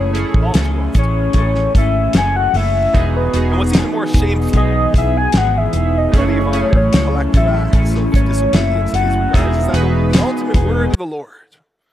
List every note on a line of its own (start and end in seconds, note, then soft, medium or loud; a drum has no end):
0.00 0.23 F#1 medium
0.00 0.15 F#2 medium
0.00 0.15 C#3 medium
0.00 0.15 E3 medium
0.00 0.13 A3 medium
0.00 0.15 A3 loud
0.00 0.13 C#4 medium
0.00 0.15 C#4 medium
0.00 0.14 E4 medium
0.00 0.15 G#4 medium
0.00 0.13 A4 medium
0.00 0.11 C#5 medium
0.13 1.18 A3 medium
0.13 0.54 A3 soft
0.13 1.19 C#4 medium
0.13 0.55 C#4 medium
0.13 1.19 E4 medium
0.13 1.19 G#4 medium
0.13 0.55 A4 medium
0.13 closed hi-hat medium
0.17 0.54 E3 soft
0.34 0.51 A1 medium
0.34 kick medium
0.54 0.87 C#2 medium
0.54 0.95 F#2 medium
0.54 0.95 C#3 medium
0.54 0.95 E3 medium
0.54 0.95 A3 loud
0.54 0.95 C#4 loud
0.54 0.94 A4 medium
0.54 snare loud
0.54 closed hi-hat loud
0.95 1.27 A1 medium
0.95 1.34 E3 soft
0.95 1.35 A3 soft
0.95 1.35 C#4 medium
0.95 1.35 A4 medium
0.95 1.73 C#5 medium
0.95 kick medium
0.95 closed hi-hat medium
1.33 1.66 A1 medium
1.33 1.75 E3 medium
1.33 1.75 A3 medium
1.33 1.75 C#4 medium
1.33 kick medium
1.33 closed hi-hat medium
1.38 1.75 A4 medium
1.55 snare soft
1.75 2.07 G#1 medium
1.75 2.15 E3 soft
1.75 2.15 A3 soft
1.75 2.16 C#4 soft
1.75 2.15 A4 medium
1.75 2.14 E5 medium
1.75 kick medium
1.75 closed hi-hat medium
2.13 2.46 F#1 medium
2.13 2.55 F#2 medium
2.13 2.55 C#3 medium
2.13 2.55 E3 medium
2.13 2.55 A3 medium
2.13 2.54 C#4 medium
2.13 2.53 A4 medium
2.13 snare loud
2.13 closed hi-hat medium
2.17 2.37 G#5 medium
2.36 2.58 F#5 loud
2.54 2.86 F#1 medium
2.54 2.93 E3 soft
2.54 2.95 A3 soft
2.54 2.95 C#4 soft
2.54 2.95 A4 soft
2.54 3.16 E5 loud
2.54 open hi-hat soft
2.93 3.26 E1 loud
2.93 6.11 E3 medium
2.93 3.34 E3 medium
2.93 3.35 G#3 medium
2.93 3.20 B3 medium
2.93 6.11 B3 medium
2.93 3.35 B3 medium
2.93 3.21 D#4 medium
2.93 3.34 D#4 medium
2.93 3.21 F#4 medium
2.93 6.11 G#4 medium
2.93 3.21 G#4 medium
2.93 3.32 G#4 medium
2.93 kick medium
2.93 closed hi-hat medium
3.16 3.53 B4 medium
3.34 3.82 E1 loud
3.34 4.39 B3 medium
3.34 3.74 B3 soft
3.34 4.39 D#4 medium
3.34 3.75 D#4 soft
3.34 4.39 F#4 medium
3.34 3.74 G#4 medium
3.34 4.40 G#4 medium
3.34 closed hi-hat medium
3.73 4.15 E3 medium
3.73 4.15 G#3 medium
3.73 4.15 B3 medium
3.73 4.15 D#4 loud
3.73 4.14 G#4 medium
3.73 snare loud
3.73 closed hi-hat medium
4.14 4.47 E1 medium
4.14 4.54 B3 medium
4.14 4.54 D#4 medium
4.14 4.55 G#4 medium
4.14 kick medium
4.14 closed hi-hat medium
4.53 4.86 B1 medium
4.53 4.94 G#3 medium
4.53 4.95 B3 medium
4.53 4.95 D#4 medium
4.53 4.93 G#4 medium
4.53 4.93 D#5 loud
4.53 kick medium
4.53 closed hi-hat medium
4.94 5.26 B1 medium
4.94 5.34 B3 soft
4.94 5.35 D#4 soft
4.94 5.35 G#4 soft
4.94 5.19 E5 medium
4.94 kick medium
4.94 closed hi-hat medium
5.17 5.39 G#5 loud
5.32 5.66 G#1 medium
5.32 5.74 E3 medium
5.32 5.75 G#3 medium
5.32 5.75 B3 medium
5.32 5.74 D#4 medium
5.32 5.72 G#4 medium
5.32 snare loud
5.32 closed hi-hat medium
5.37 5.59 F#5 medium
5.58 5.99 E5 loud
5.73 6.06 E1 medium
5.73 6.15 B3 soft
5.73 6.15 D#4 soft
5.73 6.14 G#4 medium
5.73 closed hi-hat medium
5.98 6.16 D#5 medium
6.12 6.62 F#1 loud
6.12 6.54 F#2 medium
6.12 6.54 C#3 medium
6.12 6.55 E3 medium
6.12 9.31 F#3 medium
6.12 6.39 A3 medium
6.12 9.31 A3 medium
6.12 6.54 A3 medium
6.12 6.40 C#4 medium
6.12 9.31 C#4 medium
6.12 6.40 E4 medium
6.12 9.31 E4 medium
6.12 6.40 G#4 medium
6.12 kick loud
6.12 closed hi-hat medium
6.16 6.53 C#4 medium
6.16 6.51 A4 medium
6.16 6.72 C#5 loud
6.52 7.58 A3 medium
6.52 6.93 A3 soft
6.52 7.58 C#4 medium
6.52 6.93 C#4 medium
6.52 7.58 E4 medium
6.52 7.59 G#4 medium
6.52 6.93 A4 medium
6.52 closed hi-hat medium
6.56 6.93 E3 soft
6.73 6.89 A1 medium
6.73 7.31 C#5 medium
6.73 kick medium
6.92 7.26 C#2 medium
6.92 7.33 F#2 medium
6.92 7.34 C#3 medium
6.92 7.34 E3 medium
6.92 7.33 A3 medium
6.92 7.32 C#4 loud
6.92 7.32 A4 medium
6.92 snare loud
6.92 closed hi-hat medium
7.33 7.66 A1 medium
7.33 7.70 E3 soft
7.33 7.72 A3 soft
7.33 7.73 C#4 soft
7.33 7.73 A4 medium
7.33 7.73 E5 medium
7.33 kick loud
7.33 closed hi-hat medium
7.72 8.06 A1 medium
7.72 8.13 E3 medium
7.72 8.13 A3 medium
7.72 8.11 C#4 medium
7.72 8.11 A4 medium
7.72 kick medium
7.72 closed hi-hat medium
7.95 snare soft
8.12 8.46 G#1 loud
8.12 8.52 E3 soft
8.12 8.52 A3 soft
8.12 8.53 C#4 medium
8.12 8.53 A4 medium
8.12 8.57 C#5 medium
8.12 kick medium
8.12 closed hi-hat medium
8.52 8.85 F#1 loud
8.52 8.93 F#2 medium
8.52 8.93 C#3 medium
8.52 8.94 E3 medium
8.52 8.94 A3 medium
8.52 8.93 C#4 medium
8.52 8.93 A4 medium
8.52 8.96 E5 medium
8.52 snare loud
8.52 closed hi-hat medium
8.93 9.25 F#1 medium
8.93 9.32 E3 soft
8.93 9.34 A3 medium
8.93 9.34 C#4 soft
8.93 9.34 A4 soft
8.93 9.36 F#5 loud
8.93 closed hi-hat medium
9.33 9.66 E1 loud
9.33 9.74 E3 medium
9.33 10.95 G#3 medium
9.33 9.74 G#3 medium
9.33 9.60 B3 medium
9.33 10.95 B3 medium
9.33 9.74 B3 medium
9.33 9.60 D#4 medium
9.33 9.60 F#4 medium
9.33 10.95 G#4 medium
9.33 9.61 G#4 medium
9.33 9.72 G#4 medium
9.33 9.74 E5 loud
9.33 kick medium
9.33 closed hi-hat medium
9.73 10.22 E1 loud
9.73 10.78 B3 medium
9.73 10.13 B3 soft
9.73 10.78 D#4 medium
9.73 10.14 D#4 medium
9.73 10.79 F#4 medium
9.73 10.14 G#4 medium
9.73 10.79 B4 medium
9.73 closed hi-hat medium
10.13 10.53 E3 medium
10.13 10.54 G#3 medium
10.13 10.54 B3 medium
10.13 10.53 D#4 medium
10.13 10.52 G#4 loud
10.13 snare loud
10.13 closed hi-hat loud
10.53 10.86 E1 loud
10.53 10.92 B3 soft
10.53 10.93 D#4 medium
10.53 10.94 G#4 medium
10.53 kick medium
10.53 closed hi-hat medium
10.92 10.95 G#3 medium